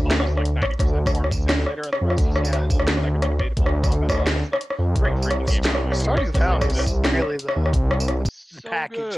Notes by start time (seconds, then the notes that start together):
Already playing: D2
0.11 snare, closed hi-hat
0.20 cross-stick
0.27 D2
0.37 cross-stick
0.45 closed hi-hat
0.62 kick, cross-stick
0.79 D2, kick, cross-stick, closed hi-hat
1.06 kick, cross-stick, tambourine
1.15 closed hi-hat
1.24 cross-stick
1.31 kick, tambourine
1.49 cross-stick, snare, closed hi-hat
1.66 cross-stick
1.83 closed hi-hat
1.93 cross-stick
2.01 F2
2.10 cross-stick
2.18 D2, kick, closed hi-hat
2.36 cross-stick
2.45 tambourine
2.53 cross-stick, closed hi-hat
2.70 kick, tambourine
2.80 cross-stick
2.88 snare, closed hi-hat
2.97 cross-stick
3.05 D2
3.22 cross-stick, closed hi-hat
3.40 kick, cross-stick
3.57 D2, kick, closed hi-hat
3.66 cross-stick
3.83 kick, cross-stick, closed hi-hat, tambourine
3.92 closed hi-hat
4.09 kick, cross-stick, tambourine
4.12 cross-stick
4.15 cross-stick
4.18 cross-stick
4.20 cross-stick
4.22 cross-stick
4.25 cross-stick
4.27 cross-stick, snare, closed hi-hat
4.53 cross-stick
4.61 closed hi-hat
4.71 cross-stick
4.78 F2
4.96 C2, kick, closed hi-hat
5.05 cross-stick
5.22 tambourine
5.31 cross-stick, closed hi-hat
5.48 kick, cross-stick, tambourine
5.65 snare, closed hi-hat
5.75 cross-stick
5.82 C2
5.92 cross-stick
6.00 closed hi-hat
6.17 kick, cross-stick
6.34 C2, kick, cross-stick, closed hi-hat
6.61 kick, cross-stick, tambourine
6.70 closed hi-hat
6.79 cross-stick
6.86 kick, tambourine
7.04 cross-stick, snare, closed hi-hat
7.22 cross-stick
7.39 closed hi-hat
7.48 cross-stick
7.56 D#2
7.66 cross-stick
7.73 C2, kick, closed hi-hat
7.91 cross-stick
8.00 tambourine
8.08 cross-stick, closed hi-hat
8.25 kick, tambourine